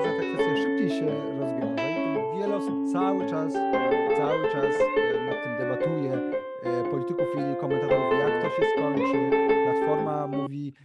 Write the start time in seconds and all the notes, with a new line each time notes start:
Already playing: C#4
0.04 A2 A4
0.22 F#4
0.37 C#4 A4
0.55 A2
0.90 E4
1.08 A2 C#4
1.42 E4
1.61 A2 C#4
1.77 E4
1.96 C#4
2.15 A2 A4
2.46 C#4
2.67 A2
3.01 A4
3.20 A2 C#4
3.54 G4
3.73 B2 C5
3.91 A4
4.06 C#3 A4
4.25 D3 C5
4.44 A4
4.56 D4
4.63 A4
4.75 D3
4.80 C5
4.96 A4
5.10 D4 A4
5.27 D3 D5
5.61 F#4
5.80 D3 C5
6.13 D4
6.32 D3 C5
6.65 F4
6.85 D3
7.18 C5
7.37 D3 F4
7.70 A4
7.88 C3 C5
8.11 A4
8.22 B2
8.27 A4
8.42 A2 C5
8.61 A4
8.76 C#4 A4
8.94 A2 C5
9.13 A4
9.29 G4 A4
9.48 A2 A4
9.81 G4
9.98 A2
10.33 C#4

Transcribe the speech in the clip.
że ta kwestia szybciej się rozwiąże i to wiele osób cały czas cały czas e, nad tym debatuje, e, polityków i komentatorów, jak to się skończy. Platforma mówi